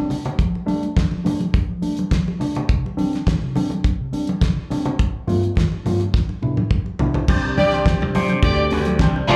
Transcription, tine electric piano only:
0.09 A3 D4
0.38 F3
0.66 G3 A3 D4
0.83 A3 D4
0.97 A3 D4
1.12 F3
1.24 G3 A3 D4
1.54 A3 D4
1.69 F3
1.82 G3 A3 D4
2.12 F3
2.40 G3 A3 D4
2.56 A3 D4
2.69 C3
2.97 G3 C4 D4
3.14 C4 D4
3.28 C4 D4
3.42 C3
3.56 G3 C4 D4
3.85 C4 D4
4.00 C3
4.13 G3 C4 D4
4.41 C3
4.71 G3 C4 D4
4.86 C4 D4
5.27 G2 A3 B3 F4
5.44 B3 F4
5.56 B3 F4
5.85 G2 A3 B3 F4
6.13 D4 E4
6.42 C3 B3 D4 E4
7.00 C3 B3 D4 E4
7.16 D4 E4

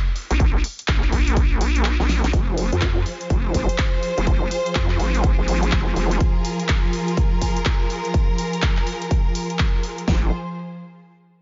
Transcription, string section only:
2.33 F3 F4 G#4 C5
6.21 A#4
10.08 F3 F4 G#4 C5

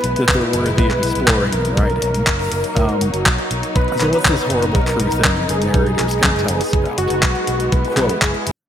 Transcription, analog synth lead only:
Already playing: B4
0.78 B4
1.53 A#4
3.02 F#4
3.76 B4
4.75 A#4
5.50 G#4
6.98 F#4
7.73 B4
8.22 G#4

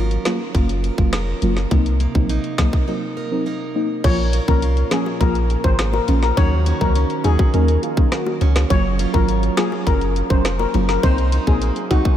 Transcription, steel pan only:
4.04 C#5
4.48 A#4
4.92 G#4
5.21 A#4
5.64 C5
5.93 A#4
6.23 A#4
6.37 C#5
6.81 A#4
7.25 G#4
8.70 C#5
9.14 A#4
9.58 G#4
9.87 A#4
10.30 C5
10.60 A#4
10.89 A#4
11.03 C5
11.47 G#4
11.91 F#4

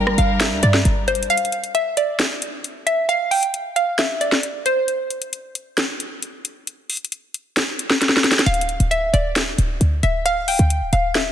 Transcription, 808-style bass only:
Already playing: G1
0.18 G1
0.52 D2
0.63 G2
0.85 G1
8.46 D1
8.80 D1
9.14 D1
9.58 D1
9.81 D2
10.03 D1
10.59 D2
10.81 C1
10.93 D1

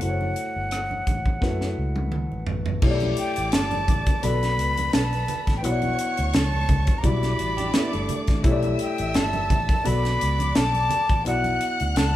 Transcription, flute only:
0.03 F#5
3.19 G5
3.53 A5
4.24 B5
4.94 A5
5.57 G5
5.65 F#5
6.35 A5
6.98 A#5
7.06 B5
8.82 G5
9.16 A5
9.86 B5
10.56 A5
11.27 F#5
11.97 A5

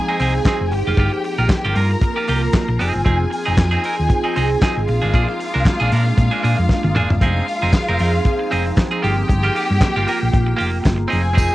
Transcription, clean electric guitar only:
0.08 C4 D#4 G#4
0.20 C4 D#4 G#4
0.46 C4 D#4 G#4
0.61 muted clean electric guitar stroke
0.72 muted clean electric guitar stroke
0.87 A#3 F4 G4
0.98 A#3 F4 G4
1.13 muted clean electric guitar stroke
1.24 muted clean electric guitar stroke
1.38 A#3 F4 A#4
1.50 muted clean electric guitar stroke
1.65 A#3 F4 G4
1.75 A#3 F4 A#4
1.91 muted clean electric guitar stroke
2.02 muted clean electric guitar stroke
2.16 A#3 F4 G4
2.28 A#3 F4 G4
2.43 muted clean electric guitar stroke
2.69 muted clean electric guitar stroke
2.79 C4 D#4 G#4
2.95 muted clean electric guitar stroke
3.05 C4 D#4 G#4
3.19 muted clean electric guitar stroke
3.30 muted clean electric guitar stroke
3.46 C4 D#4 G#4
3.56 muted clean electric guitar stroke
3.71 C4 D#4 G#4
3.83 C4 D#4 A#4
4.09 muted clean electric guitar stroke
4.24 C4 D#4 G#4
4.36 C4 D#4 G#4
4.51 muted clean electric guitar stroke
4.62 C4 D#4 G#4
4.77 muted clean electric guitar stroke
4.88 muted clean electric guitar stroke
5.02 A#3 D4 G#4
5.13 A#3 D4 G#4
5.29 muted clean electric guitar stroke
5.39 muted clean electric guitar stroke
5.54 A#3 D4 A#4
5.66 muted clean electric guitar stroke
5.80 A#3 D4 G#4
5.92 A#3 D4 A#4
6.05 muted clean electric guitar stroke
6.17 muted clean electric guitar stroke
6.31 A#3 D4 G#4
6.43 A#3 D4 G#4
6.58 muted clean electric guitar stroke
6.83 muted clean electric guitar stroke
6.95 A#3 D4 G#4
7.10 muted clean electric guitar stroke
7.22 C4 D#4 G#4
7.48 muted clean electric guitar stroke
7.62 C4 D#4 G#4
7.89 C4 D#4 A#4
7.99 C4 D#4 A#4
8.14 muted clean electric guitar stroke
8.26 muted clean electric guitar stroke
8.39 muted clean electric guitar stroke
8.51 C4 D#4 G#4
8.66 muted clean electric guitar stroke
8.76 muted clean electric guitar stroke
8.91 C4 D#4 G#4
9.02 A#3 F4 G4
9.16 muted clean electric guitar stroke
9.28 muted clean electric guitar stroke
9.43 A#3 F4 G4
9.55 A#3 F4 G4
9.69 muted clean electric guitar stroke
9.82 muted clean electric guitar stroke
9.96 A#3 F4 G4
10.07 A#3 F4 A#4
10.21 muted clean electric guitar stroke
10.32 muted clean electric guitar stroke
10.46 muted clean electric guitar stroke
10.57 A#3 F4 G4
10.72 muted clean electric guitar stroke
10.83 muted clean electric guitar stroke
10.96 muted clean electric guitar stroke
11.08 C4 D#4 G#4
11.23 muted clean electric guitar stroke
11.33 C4 D#4 G#4

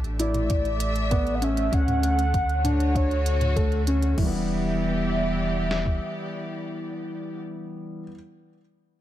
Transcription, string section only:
Already playing: A2 A3 D4 G4 E5
0.38 E5
1.73 D3
2.53 F#4 C#5
4.18 E3
4.28 B3
4.37 G4
4.47 D5

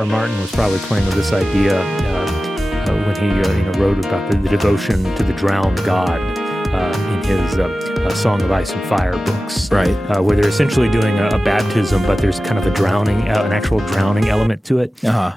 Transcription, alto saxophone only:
1.12 A#4
1.41 G#4
2.13 G4
2.57 D#4
2.87 D#4
5.78 A#4
6.07 G#4
6.80 G4
7.23 G#4
7.53 A#4
10.44 A#4
10.73 G#4
11.45 G4
11.89 F4
12.18 F4
14.22 G#4

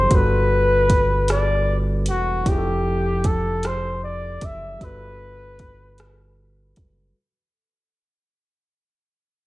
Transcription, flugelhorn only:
Already playing: C5
0.15 B4
1.32 D5
2.09 F#4
2.49 G4
3.26 A4
3.66 C5
4.04 D5
4.44 E5
4.84 B4

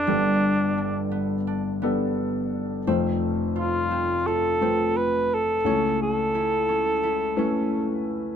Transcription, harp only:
Already playing: F3 C4 D4
0.07 G3
0.78 D4
1.11 B3
1.47 D4
1.82 B3
2.87 C4
3.56 F4
3.91 C4
4.28 F4
4.62 C4
5.66 C#4
6.35 E4
6.69 C#4
7.03 E4
7.39 C#4

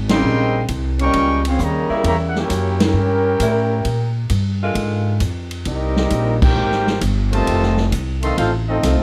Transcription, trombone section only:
0.09 C#3 G3 C4
1.00 G3 A#3 C#4
1.46 C4
1.59 C#3 G3 A#3
2.05 C#3 G3 A#3
2.35 A#3 C#4 G4
2.80 C#4 G4 A#4
5.65 G3 A#3 D#4
6.42 A#3 D#4 G4
7.32 C3 D#3 A3
8.21 D#3 A3 C4
8.37 A3 C4 F4
8.68 A3 C4 D#4

